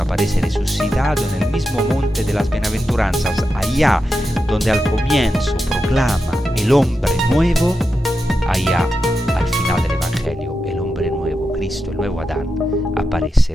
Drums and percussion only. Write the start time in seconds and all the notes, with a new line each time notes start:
0.06 mid tom
0.18 open hi-hat, shaker
0.30 shaker
0.43 kick, mid tom, shaker
0.68 open hi-hat, shaker
0.80 mid tom, shaker
0.91 kick, shaker
1.17 mid tom, open hi-hat, shaker
1.28 shaker
1.41 kick, shaker
1.54 mid tom
1.66 open hi-hat, shaker
1.79 shaker
1.90 kick, mid tom, shaker
2.15 open hi-hat, shaker
2.27 mid tom, shaker
2.40 kick, mid tom, shaker
2.64 open hi-hat, shaker
2.77 mid tom, shaker
2.89 kick, shaker
3.13 mid tom, open hi-hat, shaker
3.26 shaker
3.37 kick, shaker
3.50 mid tom
3.62 open hi-hat, shaker
3.75 shaker
3.87 kick, mid tom, shaker
4.12 open hi-hat, shaker
4.24 mid tom, shaker
4.36 kick, shaker
4.61 mid tom, open hi-hat, shaker
4.74 shaker
4.85 kick, shaker
4.98 mid tom
5.10 open hi-hat, shaker
5.23 shaker
5.34 kick, mid tom, shaker
5.59 open hi-hat, shaker
5.72 mid tom, shaker
5.84 kick, shaker
6.09 mid tom, open hi-hat, shaker
6.21 shaker
6.33 kick, shaker
6.45 mid tom
6.57 open hi-hat, shaker
6.69 shaker
6.82 kick, mid tom, shaker
7.07 open hi-hat, shaker
7.19 mid tom, shaker
7.31 kick, shaker
7.56 mid tom, open hi-hat, shaker
7.68 shaker
7.81 kick, shaker
7.93 mid tom
8.05 open hi-hat, shaker
8.18 shaker
8.30 kick, mid tom, shaker
8.54 open hi-hat, shaker
8.67 mid tom, shaker
8.79 kick, shaker
9.04 mid tom, open hi-hat, shaker
9.16 shaker
9.28 kick, shaker
9.40 mid tom
9.53 open hi-hat, shaker
9.65 shaker
9.77 kick, mid tom, shaker
10.02 open hi-hat, shaker
10.14 mid tom, shaker
10.27 crash